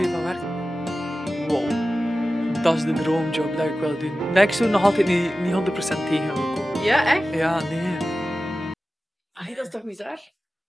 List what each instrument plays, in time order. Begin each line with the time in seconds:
Already playing: grand piano F1 F2 F3 C4 D#4 A#4, string section F2 D#3 A#3, cello C4, clean electric guitar C5
0.04 steel-string acoustic guitar F4
0.39 grand piano F1 F2 F3 C4 D4, string section C3 A4, cello D4
0.43 grand piano A4
0.87 steel-string acoustic guitar F4
1.27 steel-string acoustic guitar D4
1.50 steel-string acoustic guitar D4
1.66 grand piano A#1 A#2 F3 A#3 D4 A4, string section A#2 D4, cello D4
1.70 steel-string acoustic guitar A#3
2.55 steel-string acoustic guitar A#3
2.93 grand piano C2 C3 G3 C4 D#4 A#4, string section C3 A#3 D#4, cello D#4, steel-string acoustic guitar D#4
3.34 clean electric guitar A#4
4.19 grand piano D2 C3 F3 C4 D4 A4, string section D2 F4, cello F4
4.63 steel-string acoustic guitar D4
4.85 steel-string acoustic guitar D4
5.07 steel-string acoustic guitar D#4
5.44 string section D#2 A#2, grand piano D#2 D#3 G3 C4 D#4 A#4, cello G4
5.91 steel-string acoustic guitar D#4
6.30 clean electric guitar C5
6.36 steel-string acoustic guitar C4
6.56 steel-string acoustic guitar D4
6.73 grand piano F1 F2 F3 C4 D#4 A4, string section F2 D#3 A3, cello D#4, steel-string acoustic guitar D#4
7.60 steel-string acoustic guitar D#4
8.00 grand piano F3 C4 D#4 A4, steel-string acoustic guitar F4